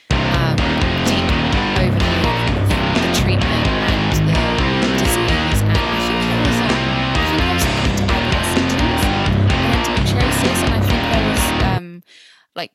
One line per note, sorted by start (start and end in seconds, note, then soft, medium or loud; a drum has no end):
0.10 0.33 C1 medium
0.10 0.34 C2 medium
0.10 0.34 G2 loud
0.10 0.34 C3 loud
0.10 kick loud
0.10 china medium
0.34 0.56 C1 medium
0.34 0.54 C2 medium
0.34 0.54 G2 medium
0.34 kick medium
0.58 0.80 D#1 loud
0.58 0.82 D#2 loud
0.58 0.82 A#2 medium
0.58 0.83 D#3 loud
0.58 kick loud
0.58 china medium
0.81 1.25 F1 medium
0.81 1.28 F2 medium
0.81 1.29 C3 loud
0.81 1.29 F3 loud
0.81 kick loud
1.05 snare loud
1.05 china medium
1.28 1.51 D#1 medium
1.28 1.52 D#2 loud
1.28 1.52 A#2 loud
1.28 1.52 D#3 loud
1.28 kick loud
1.52 1.74 G1 medium
1.52 1.75 G2 loud
1.52 1.76 D3 loud
1.52 1.76 G3 loud
1.52 kick loud
1.52 china medium
1.76 1.98 C1 medium
1.76 1.95 C2 medium
1.76 1.95 G2 medium
1.76 kick medium
2.00 2.22 F1 loud
2.00 2.23 F2 loud
2.00 2.23 C3 loud
2.00 2.22 F3 loud
2.00 kick loud
2.00 china medium
2.23 2.45 A#1 medium
2.23 2.46 A#2 medium
2.23 2.46 F3 medium
2.23 2.46 A#3 loud
2.23 kick loud
2.47 2.69 C1 medium
2.47 2.65 C2 medium
2.47 2.66 G2 medium
2.47 kick medium
2.47 china medium
2.70 2.92 C1 medium
2.70 2.93 C2 loud
2.70 2.93 G2 loud
2.70 2.93 C3 loud
2.70 kick loud
2.94 3.16 F1 medium
2.94 3.16 F2 loud
2.94 3.17 C3 loud
2.94 3.17 F3 loud
2.94 snare loud
2.94 china medium
3.17 3.39 C1 medium
3.17 3.36 C2 medium
3.17 3.36 G2 medium
3.17 kick loud
3.41 3.63 D#1 loud
3.41 3.64 D#2 loud
3.41 3.64 A#2 loud
3.41 3.64 D#3 loud
3.41 kick loud
3.41 china medium
3.65 3.86 G#1 loud
3.65 3.87 G#2 loud
3.65 3.87 D#3 loud
3.65 3.88 G#3 loud
3.65 kick loud
3.88 4.10 G#1 medium
3.88 4.11 G#2 loud
3.88 4.11 D#3 loud
3.88 4.11 G#3 loud
3.88 kick loud
3.88 china medium
4.11 4.33 G#1 medium
4.11 4.30 G#2 medium
4.11 4.31 D#3 medium
4.11 kick medium
4.35 4.57 A#1 loud
4.35 4.58 A#2 medium
4.35 4.58 F3 loud
4.35 4.58 A#3 medium
4.35 kick loud
4.35 china medium
4.58 5.02 C2 medium
4.58 5.04 C3 loud
4.58 5.04 G3 loud
4.58 5.04 C4 loud
4.58 kick loud
4.82 snare loud
4.82 china medium
5.05 5.27 A#1 medium
5.05 5.28 A#2 loud
5.05 5.28 F3 loud
5.05 5.28 A#3 loud
5.05 kick loud
5.28 5.50 D#2 medium
5.28 5.51 D#3 medium
5.28 5.51 A#3 loud
5.28 5.51 D#4 loud
5.28 kick loud
5.28 china medium
5.52 5.74 G#1 medium
5.52 5.70 G#2 medium
5.52 5.70 D#3 medium
5.52 kick medium
5.75 6.41 A#1 medium
5.75 6.44 A#2 medium
5.75 6.44 F3 loud
5.75 6.45 A#3 loud
5.75 kick loud
5.75 china medium
6.22 china medium
6.45 6.67 A#1 medium
6.45 6.68 A#2 loud
6.45 6.68 F3 medium
6.45 6.68 A#3 loud
6.45 kick loud
6.68 7.12 C2 medium
6.68 7.14 C3 medium
6.68 7.15 G3 loud
6.68 7.15 C4 loud
6.68 snare loud
6.68 china medium
7.15 7.37 D#2 medium
7.15 7.38 D#3 loud
7.15 7.38 A#3 medium
7.15 7.38 D#4 medium
7.15 kick loud
7.15 china medium
7.38 7.61 F2 medium
7.38 7.61 F3 loud
7.38 7.61 C4 medium
7.38 7.61 F4 loud
7.38 kick medium
7.61 7.84 C1 medium
7.61 7.84 C2 medium
7.61 7.85 G2 loud
7.61 7.85 C3 loud
7.61 kick loud
7.61 crash loud
7.61 china medium
7.85 8.07 C1 medium
7.85 8.04 C2 medium
7.85 8.04 G2 medium
7.85 kick loud
8.09 8.31 D#1 loud
8.09 8.31 D#2 medium
8.09 8.31 A#2 medium
8.09 8.32 D#3 medium
8.09 kick loud
8.09 china medium
8.31 8.76 F1 medium
8.31 8.78 F2 medium
8.31 8.78 C3 loud
8.31 8.78 F3 loud
8.31 kick loud
8.56 snare loud
8.56 china medium
8.78 9.01 D#1 medium
8.78 9.01 D#2 loud
8.78 9.02 A#2 loud
8.78 9.02 D#3 loud
8.78 kick loud
9.02 9.24 G1 loud
9.02 9.25 G2 medium
9.02 9.25 D3 loud
9.02 9.25 G3 loud
9.02 kick loud
9.02 china medium
9.26 9.48 C1 medium
9.26 9.44 C2 medium
9.26 9.45 G2 medium
9.26 kick medium
9.49 9.71 F1 medium
9.49 9.72 F2 medium
9.49 9.72 C3 loud
9.49 9.72 F3 loud
9.49 kick loud
9.49 china medium
9.73 9.95 A#1 medium
9.73 9.95 A#2 medium
9.73 9.95 F3 medium
9.73 9.96 A#3 medium
9.73 kick loud
9.97 10.18 C1 medium
9.97 10.15 C2 medium
9.97 10.15 G2 medium
9.97 kick loud
9.97 china medium
10.20 10.42 C1 medium
10.20 10.42 C2 medium
10.20 10.43 G2 medium
10.20 10.43 C3 loud
10.20 kick loud
10.43 10.65 F1 loud
10.43 10.66 F2 loud
10.43 10.66 C3 loud
10.43 10.66 F3 loud
10.43 snare loud
10.43 china medium
10.67 10.89 C1 medium
10.67 10.85 C2 medium
10.67 10.85 G2 medium
10.67 kick loud
10.90 11.11 D#1 loud
10.90 11.11 D#2 medium
10.90 11.12 A#2 loud
10.90 11.11 D#3 loud
10.90 kick loud
10.90 china medium
11.12 11.35 G#1 loud
11.12 11.35 G#2 loud
11.12 11.35 D#3 loud
11.12 11.35 G#3 loud
11.12 kick loud
11.36 11.58 D#1 medium
11.36 11.59 D#2 loud
11.36 11.59 A#2 loud
11.36 11.59 D#3 loud
11.36 kick loud
11.36 china medium
11.60 11.78 D#1 medium
11.60 11.78 D#2 medium
11.60 11.78 A#2 medium
11.60 kick medium